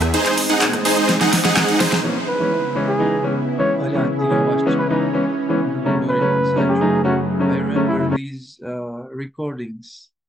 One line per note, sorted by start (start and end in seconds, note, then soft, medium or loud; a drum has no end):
0.00 0.11 E2 loud
0.00 0.12 E3 medium
0.00 0.12 G#4 medium
0.00 cross-stick medium
0.00 closed hi-hat soft
0.14 2.02 G#3 medium
0.14 2.02 C4 medium
0.14 0.38 D#4 medium
0.14 2.02 D#4 medium
0.14 0.38 G#4 medium
0.14 0.38 C5 medium
0.14 closed hi-hat medium
0.26 clap soft
0.26 closed hi-hat soft
0.38 open hi-hat loud
0.49 0.64 D#4 loud
0.49 0.64 G#4 medium
0.49 0.64 F#5 loud
0.49 closed hi-hat soft
0.61 clap loud
0.61 closed hi-hat medium
0.73 cross-stick medium
0.73 closed hi-hat soft
0.85 1.09 D#4 loud
0.85 1.09 G#4 medium
0.85 1.09 C5 loud
0.85 open hi-hat medium
0.97 closed hi-hat soft
1.09 snare medium
1.09 closed hi-hat medium
1.21 1.30 D#4 medium
1.21 1.30 G#4 medium
1.21 1.30 F#5 medium
1.21 snare medium
1.21 closed hi-hat soft
1.33 snare medium
1.33 open hi-hat loud
1.45 1.78 D#4 loud
1.45 1.78 G#4 medium
1.45 1.78 F#5 loud
1.45 snare medium
1.45 closed hi-hat soft
1.57 snare medium
1.57 clap loud
1.57 closed hi-hat medium
1.68 closed hi-hat soft
1.80 1.95 D#4 loud
1.80 1.95 G#4 medium
1.80 1.95 C5 loud
1.80 snare loud
1.80 open hi-hat medium
1.92 snare medium
1.92 closed hi-hat soft
2.04 5.81 C#3 medium
2.04 2.13 E3 medium
2.04 2.13 G#3 medium
2.04 3.93 B3 medium
2.04 2.13 B3 medium
2.04 2.13 C#4 medium
2.04 5.81 E4 medium
2.28 2.76 B4 medium
2.39 2.48 E3 medium
2.39 2.49 G#3 medium
2.39 2.49 B3 medium
2.39 2.49 C#4 medium
2.75 2.89 E3 medium
2.75 2.90 G#3 medium
2.75 2.90 B3 medium
2.75 2.90 C#4 medium
2.88 3.23 G#4 medium
2.99 3.13 E3 medium
2.99 3.13 G#3 medium
2.99 3.14 B3 medium
2.99 3.14 D#4 medium
3.23 3.32 E3 medium
3.23 3.32 G#3 medium
3.23 3.32 B3 medium
3.23 3.32 C#4 medium
3.58 3.68 E3 medium
3.58 3.68 G#3 medium
3.58 3.68 B3 medium
3.58 3.68 C#4 medium
3.58 3.75 C#5 medium
3.94 4.03 E3 medium
3.94 4.03 G#3 medium
3.94 4.04 B3 medium
3.94 5.83 C#4 medium
3.94 4.04 C#4 medium
4.19 4.66 G#4 medium
4.30 4.39 E3 medium
4.30 4.39 G#3 medium
4.30 4.39 B3 medium
4.30 4.40 C#4 medium
4.66 4.80 E3 medium
4.66 4.80 G#3 medium
4.66 4.80 B3 medium
4.66 4.81 C#4 medium
4.78 4.86 B4 medium
4.89 5.04 E3 medium
4.89 5.04 G#3 medium
4.89 5.04 B3 medium
4.89 5.04 D#4 medium
4.89 4.98 B4 medium
5.13 5.22 E3 medium
5.13 5.23 G#3 medium
5.13 5.23 B3 medium
5.13 5.23 C#4 medium
5.49 5.58 E3 medium
5.49 5.58 G#3 medium
5.49 5.58 B3 medium
5.49 5.59 C#4 medium
5.85 8.17 F#2 medium
5.85 5.94 C#3 medium
5.85 8.17 C#3 medium
5.85 5.94 F#3 medium
5.85 8.17 A3 medium
5.85 5.94 A3 medium
5.85 5.94 C#4 medium
6.09 6.57 B4 medium
6.20 6.30 C#3 medium
6.20 6.30 F#3 medium
6.20 6.30 A3 medium
6.20 6.30 C#4 medium
6.56 6.70 C#3 medium
6.56 6.71 F#3 medium
6.56 6.71 A3 medium
6.56 6.71 C#4 medium
6.69 7.04 G#4 medium
6.80 6.94 C#3 medium
6.80 6.94 F#3 medium
6.80 6.95 A3 medium
6.80 6.95 D#4 medium
7.04 7.13 C#3 medium
7.04 7.13 F#3 medium
7.04 7.13 A3 medium
7.04 7.13 C#4 medium
7.04 7.20 F#4 medium
7.39 7.48 C#3 medium
7.39 7.49 F#3 medium
7.39 7.49 A3 medium
7.39 7.49 C#4 medium
7.75 7.84 C#3 medium
7.75 7.84 F#3 medium
7.75 7.85 A3 medium
7.75 7.85 C#4 medium
7.88 7.95 E4 medium
7.99 8.07 E4 medium
8.11 8.17 C#3 medium
8.11 8.17 F#3 medium
8.11 8.17 A3 medium
8.11 8.17 C#4 medium